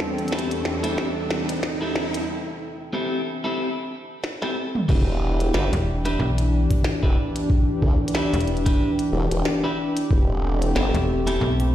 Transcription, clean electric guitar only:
0.32 0.50 C4 medium
0.32 0.50 E4 medium
0.32 0.50 G4 medium
0.32 0.50 A4 medium
0.83 1.07 C4 medium
0.83 1.07 E4 medium
0.83 1.07 G4 medium
0.83 1.07 A4 loud
1.81 1.94 C4 medium
1.81 1.94 E4 medium
1.81 1.95 G4 medium
1.81 1.95 A4 medium
2.93 3.19 C4 medium
2.93 3.19 E4 medium
2.93 3.19 G4 medium
2.93 3.19 A4 medium
3.44 3.68 C4 medium
3.44 3.68 E4 medium
3.44 3.68 G4 medium
3.44 3.68 A4 medium
4.42 4.55 C4 medium
4.42 4.55 E4 medium
4.42 4.55 G4 medium
4.42 4.55 A4 medium
4.89 5.49 D4 loud
4.89 5.49 E4 medium
4.89 5.49 G4 medium
4.89 5.49 B4 loud
5.54 5.72 D4 medium
5.54 5.72 E4 medium
5.54 5.72 G4 medium
5.54 5.72 B4 medium
6.05 6.29 D4 medium
6.05 6.29 E4 medium
6.05 6.29 G4 medium
6.05 6.29 B4 loud
7.03 7.16 D4 medium
7.03 7.16 E4 medium
7.03 7.16 G4 medium
7.03 7.16 B4 medium
8.14 8.40 D4 medium
8.14 8.40 E4 medium
8.14 8.40 G4 medium
8.14 8.40 B4 medium
8.66 8.89 D4 medium
8.66 8.89 E4 medium
8.66 8.89 G4 medium
8.66 8.89 B4 medium
9.64 9.77 D4 medium
9.64 9.77 E4 medium
9.64 9.77 G4 medium
9.64 9.77 B4 medium
10.75 10.93 C4 medium
10.75 10.93 E4 medium
10.75 10.93 G4 medium
10.75 10.93 A4 medium
11.27 11.50 C4 medium
11.27 11.50 E4 medium
11.27 11.50 G4 medium
11.27 11.50 A4 loud

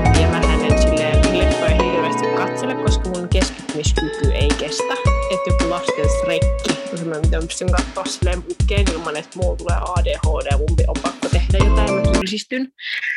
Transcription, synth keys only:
0.00 0.15 B3 medium
0.00 0.15 D#4 medium
0.00 0.16 F#4 medium
0.00 0.16 G#4 medium
0.00 0.70 A4 medium
0.00 0.16 B4 loud
0.15 0.66 B3 medium
0.15 0.66 D#4 medium
0.15 0.67 F#4 medium
0.15 0.67 G#4 medium
0.69 1.20 C#4 medium
0.69 1.21 D#4 medium
0.69 1.21 F#4 medium
0.69 1.21 A4 medium
1.24 1.75 C#4 medium
1.24 1.75 D#4 medium
1.24 1.75 F#4 medium
1.24 1.76 G#4 loud
1.78 2.30 C#4 medium
1.78 2.30 D#4 medium
1.78 2.30 F#4 medium
1.78 2.30 B4 loud
2.32 2.84 C#4 medium
2.32 2.84 D#4 medium
2.32 2.84 F#4 medium
2.32 2.85 A4 medium
11.59 12.11 C4 medium
11.59 12.11 E4 medium
11.59 12.12 A4 medium
11.59 12.12 C5 medium
12.14 12.22 C4 medium
12.14 12.22 E4 medium
12.14 12.22 A4 medium
12.14 12.22 C5 medium

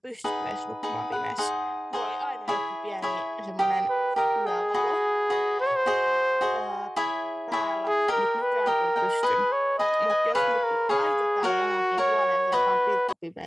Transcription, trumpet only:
3.90 4.15 B4 medium
4.16 4.47 A#4 medium
4.46 5.60 G#4 medium
5.60 5.68 C5 medium
5.67 5.77 C#5 medium
5.76 6.73 C5 medium
7.87 8.10 G#4 medium
8.12 8.44 A#4 medium
8.42 8.70 B4 medium
8.68 9.26 A#4 medium
9.25 9.54 B4 medium
9.52 9.78 C#5 medium
9.79 10.31 D#5 medium
10.34 10.65 B4 medium
10.63 10.91 A#4 medium
10.90 11.45 G#4 medium
11.46 11.96 F#4 medium
12.00 12.56 C#5 medium
12.54 13.10 B4 medium

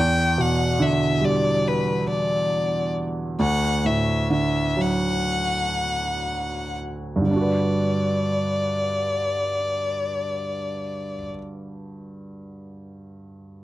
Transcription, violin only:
0.00 0.42 G5 medium
0.40 0.84 F#5 medium
0.82 1.27 E5 medium
1.25 1.69 D5 medium
1.68 2.09 B4 medium
2.10 2.91 D5 medium
3.41 3.87 F#5 medium
3.86 4.31 E5 medium
4.34 4.82 E5 medium
4.81 6.78 F#5 medium
7.31 11.28 D5 medium

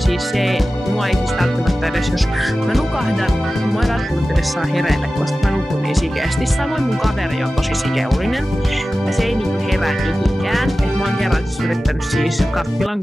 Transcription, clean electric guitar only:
0.05 0.30 D4 medium
0.05 0.31 A4 medium
0.05 0.31 B4 medium
0.33 muted clean electric guitar stroke soft
0.46 0.58 D4 medium
0.46 0.58 A4 medium
0.46 0.60 D5 medium
0.59 muted clean electric guitar stroke soft
0.74 muted clean electric guitar stroke soft
1.13 muted clean electric guitar stroke soft
1.27 1.39 D4 medium
1.27 1.40 A4 medium
1.27 1.40 B4 medium
1.40 1.57 D4 medium
1.40 1.54 A4 medium
1.40 1.53 B4 medium
1.55 muted clean electric guitar stroke soft
1.68 muted clean electric guitar stroke soft
1.82 1.93 D4 soft
1.82 1.94 A4 soft
1.82 1.95 B4 medium
1.94 2.15 D4 medium
1.94 2.08 A4 medium
1.94 2.07 B4 medium
2.09 muted clean electric guitar stroke soft
2.21 2.46 E4 medium
2.21 2.46 G4 medium
2.21 2.46 C5 medium
2.49 muted clean electric guitar stroke soft
2.62 2.73 E4 soft
2.62 2.74 G4 medium
2.62 2.75 C5 medium
2.89 muted clean electric guitar stroke soft
3.16 muted clean electric guitar stroke soft
3.28 muted clean electric guitar stroke soft
3.42 3.54 E4 medium
3.42 3.54 G4 medium
3.42 3.55 C5 medium
3.55 3.72 E4 medium
3.55 3.69 G4 medium
3.55 3.68 C5 medium
3.69 muted clean electric guitar stroke soft
3.82 muted clean electric guitar stroke soft
3.96 4.08 E4 medium
3.96 4.08 G4 medium
3.96 4.09 D5 medium
4.08 muted clean electric guitar stroke soft
4.22 muted clean electric guitar stroke soft
4.34 4.60 D4 medium
4.34 4.60 G4 medium
4.34 4.60 C5 medium
4.61 muted clean electric guitar stroke soft
4.76 4.88 D4 medium
4.76 4.88 G4 medium
4.76 4.89 D5 medium
4.89 muted clean electric guitar stroke soft
5.03 muted clean electric guitar stroke soft
5.30 muted clean electric guitar stroke soft
5.43 5.64 D4 medium
5.43 5.56 G4 medium
5.43 5.56 C5 medium
5.57 muted clean electric guitar stroke soft
5.70 muted clean electric guitar stroke soft
5.83 5.95 D4 soft
5.83 5.96 G4 medium
5.83 5.96 C5 medium
5.97 muted clean electric guitar stroke soft
6.10 6.27 D4 medium
6.10 6.22 G4 medium
6.10 6.23 C5 medium
6.23 6.44 G4 medium
6.23 6.37 B4 medium
6.23 6.36 E5 medium
6.38 muted clean electric guitar stroke soft
6.50 6.75 G4 medium
6.50 6.75 B4 medium
6.50 6.76 E5 medium
6.77 muted clean electric guitar stroke soft
6.91 7.02 G4 medium
6.91 7.03 B4 medium
6.91 7.03 E5 medium
7.03 muted clean electric guitar stroke soft
7.18 muted clean electric guitar stroke soft
7.44 muted clean electric guitar stroke soft
7.57 muted clean electric guitar stroke soft
7.71 7.82 G4 medium
7.71 7.83 B4 medium
7.71 7.83 E5 medium
7.83 8.00 G4 medium
7.83 7.98 B4 medium
7.83 7.97 E5 medium
7.98 muted clean electric guitar stroke soft
8.10 muted clean electric guitar stroke soft
8.24 8.37 G4 medium
8.24 8.37 B4 medium
8.24 8.38 F#5 medium
8.38 muted clean electric guitar stroke soft
8.52 muted clean electric guitar stroke soft
8.64 8.89 F#4 medium
8.64 8.90 B4 medium
8.64 8.90 D5 medium
8.91 muted clean electric guitar stroke soft
9.06 9.17 F#4 medium
9.06 9.18 B4 medium
9.06 9.19 E5 medium
9.33 muted clean electric guitar stroke soft
9.60 muted clean electric guitar stroke soft
9.72 muted clean electric guitar stroke soft
9.86 9.97 F#4 medium
9.86 9.98 B4 medium
9.86 9.98 D5 medium
9.98 10.15 F#4 medium
9.98 10.12 B4 medium
9.98 10.11 D5 medium
10.12 muted clean electric guitar stroke soft
10.25 muted clean electric guitar stroke soft
10.39 10.50 F#4 soft
10.39 10.51 B4 soft
10.39 10.52 D5 medium
10.51 10.73 F#4 medium
10.51 10.66 B4 medium
10.51 10.64 D5 medium
10.66 muted clean electric guitar stroke soft
10.78 10.99 F4 medium
10.78 11.00 A4 medium
10.78 11.00 D5 medium
11.04 11.19 F4 medium
11.04 11.19 A4 medium
11.04 11.18 D5 medium
11.19 11.30 F4 soft
11.19 11.31 A4 medium
11.19 11.31 D5 medium
11.46 muted clean electric guitar stroke soft
11.58 11.73 F4 medium
11.58 11.72 A4 medium
11.58 11.72 E5 medium
11.73 11.84 F4 soft
11.73 11.85 A4 soft
11.73 11.85 D5 medium
11.99 12.10 F4 medium
11.99 12.11 A4 medium
11.99 12.12 D5 medium
12.12 12.29 F4 medium
12.12 12.26 A4 medium
12.12 12.26 E5 medium
12.26 muted clean electric guitar stroke soft
12.38 12.60 F4 medium
12.38 12.53 A4 medium
12.38 12.52 D5 medium
12.53 muted clean electric guitar stroke soft
12.66 muted clean electric guitar stroke soft
12.80 12.86 F4 soft
12.80 12.86 A4 medium
12.80 12.86 D5 medium

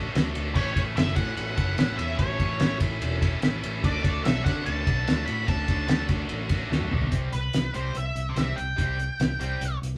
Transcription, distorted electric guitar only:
0.00 0.14 D3 medium
0.00 0.12 A3 medium
0.00 0.13 D4 medium
0.00 0.14 F#4 medium
0.00 0.15 A4 medium
0.12 0.55 A3 medium
0.12 0.36 D4 medium
0.12 0.35 F#4 medium
0.12 0.33 A4 medium
0.34 0.55 D4 medium
0.34 0.55 F#4 medium
0.34 0.56 A4 medium
0.54 0.94 A2 medium
0.54 0.94 E3 medium
0.54 0.76 A3 medium
0.54 0.76 C#4 medium
0.54 0.75 E4 medium
0.54 0.73 A4 loud
0.74 0.95 A3 medium
0.74 0.96 C#4 medium
0.74 0.96 E4 medium
0.74 0.96 A4 medium
0.94 1.77 A2 medium
0.94 1.78 E3 medium
0.94 1.58 A3 medium
0.94 1.56 C#4 medium
0.94 1.56 E4 loud
0.94 1.55 A4 medium
1.56 1.76 A3 medium
1.56 1.76 C#4 medium
1.56 1.77 E4 medium
1.56 1.78 A4 medium
1.76 2.00 A3 medium
1.76 1.99 C#4 medium
1.76 1.98 E4 medium
1.76 1.97 A4 medium
1.98 2.19 A3 medium
1.98 2.20 C#4 medium
1.98 2.20 E4 medium
1.98 2.21 A4 medium
2.19 2.58 A2 medium
2.19 2.59 E3 medium
2.19 2.43 A3 medium
2.19 2.40 C#4 loud
2.19 2.40 E4 loud
2.19 2.39 A4 loud
2.39 2.60 A3 medium
2.39 2.60 C#4 medium
2.39 2.61 E4 medium
2.39 2.63 A4 medium
2.59 3.42 A2 medium
2.59 3.42 E3 medium
2.59 3.23 A3 medium
2.59 3.22 C#4 loud
2.59 3.21 E4 loud
2.59 3.21 A4 loud
3.21 3.41 A3 medium
3.21 3.42 C#4 medium
3.21 3.43 E4 medium
3.21 3.44 A4 medium
3.42 3.66 A3 medium
3.42 3.64 C#4 medium
3.42 3.63 E4 medium
3.42 3.62 A4 medium
3.62 3.83 A3 medium
3.62 3.83 C#4 medium
3.62 3.83 E4 medium
3.62 3.85 A4 medium
3.83 4.24 D3 medium
3.83 4.24 A3 medium
3.83 4.07 D4 medium
3.83 4.05 F#4 loud
3.83 4.03 A4 loud
4.03 4.25 D4 medium
4.03 4.26 F#4 medium
4.03 4.26 A4 medium
4.24 5.06 D3 medium
4.24 5.04 A3 medium
4.24 4.87 D4 medium
4.24 4.86 F#4 loud
4.24 4.84 A4 loud
4.86 5.05 D4 medium
4.86 5.07 F#4 medium
4.86 5.07 A4 medium
5.06 5.46 A3 medium
5.06 5.28 D4 medium
5.06 5.27 F#4 medium
5.06 5.25 A4 medium
5.26 5.47 D4 medium
5.26 5.48 F#4 medium
5.26 5.48 A4 medium
5.46 5.85 D3 medium
5.46 5.86 A3 medium
5.46 5.69 D4 loud
5.46 5.67 F#4 medium
5.46 5.66 A4 medium
5.67 5.87 D4 medium
5.67 5.88 F#4 medium
5.67 5.89 A4 medium
5.87 6.70 D3 medium
5.87 6.68 A3 loud
5.87 6.51 D4 medium
5.87 6.50 F#4 loud
5.87 6.48 A4 loud
6.49 6.69 D4 medium
6.49 6.71 F#4 medium
6.49 6.71 A4 medium
6.70 7.11 A3 medium
6.70 6.92 D4 medium
6.70 6.90 F#4 medium
6.70 6.89 A4 medium
6.90 7.11 D4 medium
6.90 7.11 F#4 medium
6.90 7.10 A4 medium
7.11 7.28 C3 medium
7.11 7.29 G3 medium
7.11 7.29 C4 medium
7.74 7.91 C3 medium
7.74 7.91 G3 medium
7.74 7.91 C4 medium
8.36 8.53 C3 medium
8.36 8.53 G3 medium
8.36 8.53 C4 medium
8.77 8.94 C3 medium
8.77 8.95 G3 medium
8.77 8.95 C4 medium
9.40 9.57 C3 medium
9.40 9.57 G3 medium
9.40 9.57 C4 loud

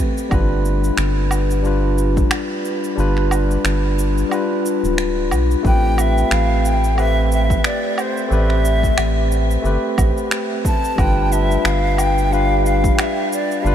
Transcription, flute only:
5.66 6.02 G5 loud
6.00 6.34 E5 medium
6.33 6.68 F5 medium
6.67 6.99 G5 loud
6.99 7.30 E5 loud
7.33 7.68 E5 loud
7.66 8.02 D5 medium
8.00 8.35 C5 medium
8.33 9.66 E5 loud
10.67 11.01 A5 loud
10.99 11.34 G5 loud
11.32 11.67 E5 medium
11.66 12.00 F5 loud
11.99 12.34 G5 loud
12.32 12.65 F5 loud
12.66 13.01 F5 medium
12.99 13.32 E5 medium
13.33 13.68 D5 medium
13.66 13.74 F5 medium

